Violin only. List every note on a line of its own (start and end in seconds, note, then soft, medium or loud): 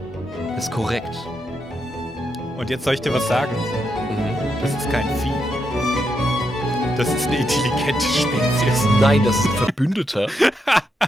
0.27 0.38 D#5 medium
0.36 0.50 E5 medium
0.48 0.72 F#5 medium
0.71 0.80 G#5 medium
0.81 0.85 F#5 medium
0.93 0.98 E5 medium
1.03 1.14 G#5 medium
1.15 1.20 B5 medium
1.25 1.50 D5 medium
1.48 1.62 E5 medium
1.60 1.72 F#5 medium
1.70 2.19 A5 medium
2.17 2.62 G#5 medium
3.07 3.28 C#6 loud
3.29 3.42 A5 medium
3.40 3.51 F#5 medium
3.52 3.76 B5 medium
3.74 3.85 A5 medium
3.85 3.97 G#5 medium
3.96 4.20 F#5 medium
4.18 4.31 E5 medium
4.30 4.42 F#5 medium
4.40 4.64 E5 medium
4.62 4.74 F#5 medium
4.74 4.85 G#5 medium
4.86 5.07 A5 medium
5.08 5.12 F#5 medium
5.19 5.32 G#5 medium
5.30 5.40 A5 medium
5.41 5.51 B5 medium
5.52 5.56 C#6 medium
5.63 5.73 A5 medium
5.74 5.98 D6 loud
5.97 6.08 B5 medium
6.07 6.17 G#5 medium
6.18 6.39 C#6 loud
6.40 6.44 B5 medium
6.51 6.63 A5 medium
6.61 6.85 G#5 medium
6.84 6.94 F#5 medium
6.95 7.08 G#5 medium
7.06 7.27 F#5 loud
7.28 7.38 G#5 medium
7.38 7.50 A5 medium
7.48 7.70 B5 loud
7.71 7.75 G#5 loud
7.82 7.86 A5 medium
7.92 8.03 B5 loud
8.04 8.13 C#6 medium
8.14 8.26 D6 loud
8.24 8.37 B5 loud
8.36 8.57 D#6 loud
8.58 8.68 B5 loud
8.69 8.79 A5 medium
8.79 9.03 C#6 loud
9.02 9.12 B5 medium
9.13 9.17 A5 loud
9.23 9.45 B5 loud
9.46 9.50 C#6 loud
9.57 9.66 D#6 loud